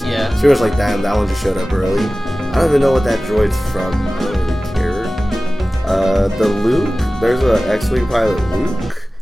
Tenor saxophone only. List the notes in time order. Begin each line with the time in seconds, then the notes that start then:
Already playing: G#4
0.30 F#4
0.87 D#4
1.14 C4
1.97 G#4
2.53 F#4
2.80 F#4
3.08 D#4
3.35 C4
4.18 G#4
4.27 B4
4.32 G#4
4.74 F#4
5.31 D#4
5.60 C4
6.43 G#4
6.99 F#4
7.42 D#4
7.83 B3
7.96 C4